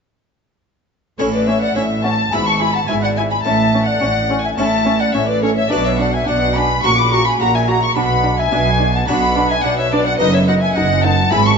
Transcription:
1.18 double bass section A1, cello section A2, harpsichord A2 C#4 E4, viola section C#4, flute A4, violin section C#5
1.33 flute B4, violin section D5
1.47 viola section C#4, flute C#5, violin section E5
1.61 flute D5, violin section F#5
1.75 double bass section A1, harpsichord A2, cello section A2, viola section C#4, flute C#5, violin section E5
2.03 viola section C#4, flute F#5, violin section A5
2.30 double bass section G#1, cello section G#2, harpsichord G#2 B3 E4, viola section E4, flute G#5, violin section B5
2.46 flute A5, violin section C#6
2.59 viola section E4, flute G#5, violin section B5
2.73 flute F#5, violin section A5
2.87 double bass section G#1, cello section G#2, harpsichord G#2, viola section E4, flute E5, violin section G#5
3.02 flute D5, violin section F#5
3.17 viola section E4, flute E5, violin section G#5
3.30 flute G#5, violin section B5
3.44 double bass section A1, cello section A2, harpsichord A2, viola section C#4, flute E5, violin section A5
3.74 viola section C#4
3.86 flute D5, violin section F#5
4.01 double bass section A1, cello section A2, harpsichord A2, viola section C#4
4.30 viola section C#4
4.44 flute E5, violin section G#5
4.57 double bass section A1, cello section A2, harpsichord A2 C#4 E4, viola section C#4, flute E5, violin section A5
4.86 viola section C#4
5.00 flute D5, violin section F#5
5.14 double bass section A1, cello section A2, harpsichord A2, viola section C#4, flute C#5, violin section E5
5.27 flute B4, violin section D5
5.42 viola section C#4, flute A4, violin section C#5
5.56 flute C#5, violin section E5
5.70 double bass section B1, cello section B2, harpsichord B2 D4 F#4, viola section D4, flute B4, violin section D5
5.85 flute C#5, violin section E5
5.99 viola section D4, flute D5, violin section F#5
6.13 flute E5, violin section G#5
6.26 double bass section B1, cello section B2, harpsichord B2, viola section D4, flute D5, violin section F#5
6.55 viola section D4, flute G#5, violin section B5
6.83 double bass section A#1, harpsichord A#2 C#4 F#4, cello section A#2, viola section F#4, flute A#5, violin section C#6
6.98 flute B5, violin section D6
7.11 viola section F#4, flute A#5, violin section C#6
7.25 flute G#5, violin section B5
7.40 double bass section A#1, harpsichord A#2, cello section A#2, viola section F#4, flute F#5, violin section A#5
7.54 flute E5, violin section G#5
7.68 viola section F#4, flute F#5, violin section A#5
7.82 flute A#5, violin section C#6
7.96 double bass section B1, harpsichord B2, cello section B2, viola section D4, flute F#5, violin section B5
8.24 viola section D4
8.39 flute E5, violin section G#5
8.52 double bass section B1, harpsichord B2, cello section B2, viola section D4
8.80 viola section D4
8.95 flute F#5, violin section A5
9.08 double bass section B1, harpsichord B2 B3 D4 F#4, cello section B2, viola section D4, flute F#5, violin section B5
9.37 viola section D4
9.50 flute E5, violin section G#5
9.63 double bass section B1, harpsichord B2, cello section B2, viola section D4, flute D5, violin section F#5
9.78 flute C#5, violin section E5
9.91 viola section D4, flute B4, violin section D5
10.05 flute D5, violin section F#5
10.18 double bass section F#1, harpsichord F#2 B3 D#4 A4, cello section F#2, viola section D#4, flute B4, violin section D#5
10.33 flute C#5, violin section E5
10.47 viola section D#4, flute D#5, violin section F#5
10.61 flute E5, violin section G#5
10.75 double bass section F#1, cello section F#2, harpsichord F#2, viola section D#4, flute D#5, violin section F#5
11.03 viola section D#4, flute F#5, violin section A5
11.30 double bass section G#1, cello section G#2, harpsichord G#2 B3 E4 G#4, viola section E4, flute G#5, violin section B5
11.45 flute A5, violin section C#6

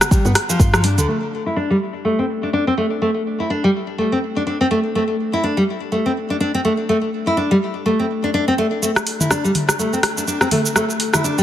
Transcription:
0.01 cross-stick, shaker
0.11 nylon-string guitar G3, kick, shaker
0.25 fm bass G2, nylon-string guitar B3, shaker
0.35 cross-stick, open hi-hat
0.49 nylon-string guitar F3, shaker
0.60 fm bass G2, nylon-string guitar F4, kick, shaker
0.74 nylon-string guitar F3, cross-stick, shaker
0.84 nylon-string guitar D4, open hi-hat, high tom
0.98 fm bass D2, nylon-string guitar D3, mid tom, shaker
1.08 nylon-string guitar A3
1.46 nylon-string guitar E4
1.56 nylon-string guitar D4
1.70 nylon-string guitar G3
2.05 nylon-string guitar A3
2.19 nylon-string guitar C4
2.43 nylon-string guitar D4
2.53 nylon-string guitar D4
2.67 nylon-string guitar C4
2.78 nylon-string guitar A3
3.02 nylon-string guitar A3
3.40 nylon-string guitar E4
3.50 nylon-string guitar D4
3.64 nylon-string guitar G3
3.98 nylon-string guitar A3
4.12 nylon-string guitar C4
4.36 nylon-string guitar D4
4.47 nylon-string guitar D4
4.61 nylon-string guitar C4
4.71 nylon-string guitar A3
4.95 nylon-string guitar A3
5.33 nylon-string guitar E4
5.44 nylon-string guitar D4
5.57 nylon-string guitar G3
5.92 nylon-string guitar A3
6.06 nylon-string guitar C4
6.30 nylon-string guitar D4
6.40 nylon-string guitar D4
6.54 nylon-string guitar C4
6.65 nylon-string guitar A3
6.89 nylon-string guitar A3
7.27 nylon-string guitar E4
7.37 nylon-string guitar D4
7.51 nylon-string guitar G3
7.86 nylon-string guitar A3
7.99 nylon-string guitar C4
8.24 nylon-string guitar D4
8.34 nylon-string guitar D4
8.48 nylon-string guitar C4
8.58 nylon-string guitar A3
8.82 nylon-string guitar A3, shaker
8.96 cross-stick, shaker
9.07 open hi-hat
9.20 nylon-string guitar E4, mid tom, shaker
9.31 nylon-string guitar D4, cross-stick, shaker
9.44 nylon-string guitar G3, shaker
9.55 open hi-hat, mid tom
9.69 cross-stick, shaker
9.79 nylon-string guitar A3, shaker
9.93 nylon-string guitar C4, shaker
10.03 cross-stick, open hi-hat
10.17 nylon-string guitar D4, shaker
10.27 nylon-string guitar D4, shaker
10.41 nylon-string guitar C4, cross-stick, shaker
10.51 nylon-string guitar A3, open hi-hat, mid tom
10.66 shaker
10.76 nylon-string guitar A3, cross-stick, shaker
10.90 shaker
11.00 open hi-hat
11.14 nylon-string guitar E4, cross-stick, mid tom, shaker
11.24 nylon-string guitar D4, shaker
11.38 nylon-string guitar G3, shaker

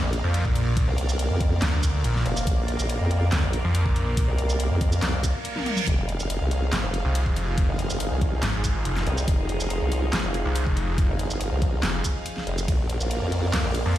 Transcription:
Already playing: supersaw synth A#3 A#4 D5 F5
0.03 wobble bass A#1
0.13 closed hi-hat
0.24 detuned saw bass F2
0.34 closed hi-hat
0.45 detuned saw bass A#1, kick
0.56 closed hi-hat
0.77 kick, closed hi-hat
0.88 wobble bass C2
0.98 closed hi-hat
1.09 shaker
1.19 closed hi-hat
1.30 wobble bass F2
1.41 kick, closed hi-hat
1.62 detuned saw bass D2, snare, clap, closed hi-hat
1.83 kick, closed hi-hat, shaker
2.04 detuned saw bass A#1, closed hi-hat
2.15 snare
2.26 wobble bass F1, closed hi-hat
2.37 shaker
2.47 wobble bass A#1, kick, closed hi-hat
2.68 closed hi-hat
2.79 wobble bass A#1, shaker
2.90 closed hi-hat
3.01 wobble bass F2
3.11 closed hi-hat
3.32 detuned saw bass D2, snare, clap, closed hi-hat
3.43 wobble bass A#1
3.53 closed hi-hat
3.64 detuned saw bass F2
3.75 closed hi-hat
3.86 detuned saw bass A#1, kick
3.96 closed hi-hat
4.17 kick, closed hi-hat
4.28 wobble bass C2
4.38 closed hi-hat
4.50 shaker
4.60 closed hi-hat
4.71 wobble bass F2
4.81 kick, closed hi-hat
4.92 shaker
5.02 wobble bass C2, snare, clap, closed hi-hat, reverse cymbal
5.24 kick, closed hi-hat, shaker
5.45 closed hi-hat
5.56 snare, high tom
5.66 closed hi-hat, mid tom
5.77 mid tom, shaker
5.87 wobble bass F1, supersaw synth F3 D#4 G#4, kick, closed hi-hat
6.09 closed hi-hat
6.20 wobble bass F1, shaker
6.30 closed hi-hat
6.41 wobble bass C2
6.51 closed hi-hat
6.73 detuned saw bass G#1, snare, clap, closed hi-hat
6.84 wobble bass F1
6.94 closed hi-hat
7.05 detuned saw bass C2
7.15 closed hi-hat
7.26 detuned saw bass F1, kick
7.36 closed hi-hat
7.58 kick, closed hi-hat
7.69 wobble bass G1
7.79 closed hi-hat
7.90 shaker
8.00 closed hi-hat
8.11 wobble bass C2
8.21 kick, closed hi-hat
8.43 detuned saw bass G#1, snare, clap, closed hi-hat
8.64 kick, closed hi-hat, shaker
8.85 detuned saw bass F1, closed hi-hat
8.96 snare, zap
9.07 wobble bass C2, closed hi-hat
9.18 shaker
9.28 wobble bass F1, kick, closed hi-hat
9.49 closed hi-hat
9.60 wobble bass F1, shaker
9.70 closed hi-hat
9.81 wobble bass C2
9.92 closed hi-hat
10.13 detuned saw bass G#1, snare, clap, closed hi-hat
10.24 wobble bass F1
10.34 closed hi-hat
10.45 detuned saw bass C2
10.56 closed hi-hat
10.67 detuned saw bass F1, kick
10.77 closed hi-hat
10.98 kick, closed hi-hat
11.09 wobble bass G1
11.19 closed hi-hat
11.30 shaker
11.41 closed hi-hat
11.52 wobble bass C2
11.62 kick, closed hi-hat
11.83 detuned saw bass F1, snare, clap, closed hi-hat
12.04 kick, closed hi-hat, shaker
12.26 closed hi-hat
12.37 snare
12.47 wobble bass F1, closed hi-hat
12.58 shaker
12.68 wobble bass A#1, supersaw synth A#3 A#4 D5 F5, kick, closed hi-hat, ride
12.90 closed hi-hat
13.01 wobble bass A#1, shaker
13.11 closed hi-hat, ride
13.22 wobble bass F2
13.32 closed hi-hat
13.53 detuned saw bass D2, snare, clap, closed hi-hat, ride
13.64 wobble bass A#1
13.75 closed hi-hat
13.86 detuned saw bass F2

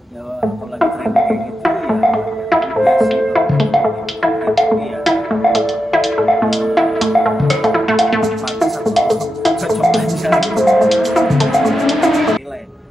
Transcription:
0.43 synth pluck A3, ambient pad E4, synth texture A4
0.67 ambient pad A4, open hi-hat
0.75 ambient pad E5
0.81 synth pluck E4, low woodblock
1.05 synth pluck A3
1.16 open hi-hat, low woodblock
1.30 synth pluck A3
1.65 synth pluck E4, open hi-hat, low woodblock
1.79 open hi-hat
1.89 synth pluck A3
2.03 low woodblock
2.13 synth pluck A3, open hi-hat
2.52 synth pluck E4, low woodblock
2.62 open hi-hat
2.76 synth pluck A3, flute C5
2.87 low woodblock
3.01 synth pluck A3
3.11 open hi-hat
3.36 synth pluck E4, low woodblock
3.49 mid tom
3.60 synth pluck A3, open hi-hat
3.74 open hi-hat, low woodblock
3.84 synth pluck A3
4.06 ambient pad D5, open hi-hat
4.23 synth pluck E4, low woodblock
4.47 synth pluck A3
4.57 open hi-hat, low woodblock
4.71 synth pluck A3
5.06 synth pluck E4, open hi-hat, low woodblock
5.31 synth pluck A3
5.45 low woodblock
5.55 synth pluck A3, open hi-hat
5.69 open hi-hat
5.93 synth pluck E4, low woodblock
6.04 open hi-hat
6.18 synth pluck A3
6.28 low woodblock
6.42 synth pluck A3
6.53 open hi-hat
6.77 synth pluck E4, low woodblock
7.01 synth pluck A3, open hi-hat
7.15 low woodblock
7.26 synth pluck A3
7.40 mid tom
7.50 cross-stick, open hi-hat
7.64 synth pluck A3, open hi-hat, low woodblock
7.74 synth pluck E4
7.88 synth pluck A3
7.99 open hi-hat, low woodblock
8.13 synth pluck A3
8.23 synth pluck A3, riser, shaker
8.38 shaker
8.48 open hi-hat
8.54 ambient pad E5
8.61 synth pluck E4, low woodblock, shaker
8.72 shaker
8.86 synth pluck A3, shaker
8.96 open hi-hat, low woodblock
9.10 synth pluck A3, open hi-hat, shaker
9.20 shaker
9.35 shaker
9.45 synth pluck E4, open hi-hat, low woodblock
9.59 shaker
9.69 synth pluck A3, shaker
9.83 low woodblock, shaker
9.94 synth pluck A3, open hi-hat
10.09 shaker
10.18 shaker
10.32 synth pluck E4, low woodblock, shaker
10.43 open hi-hat
10.57 synth pluck A3, flute C5, shaker
10.67 low woodblock, shaker
10.81 synth pluck A3, shaker
10.92 open hi-hat
11.05 open hi-hat, shaker
11.16 synth pluck E4, low woodblock, shaker
11.30 mid tom, shaker
11.40 synth pluck A3, open hi-hat
11.54 low woodblock, shaker
11.65 synth pluck A3, shaker
11.79 shaker
11.89 open hi-hat
12.03 synth pluck E4, low woodblock, shaker
12.14 shaker
12.27 synth pluck A3, shaker

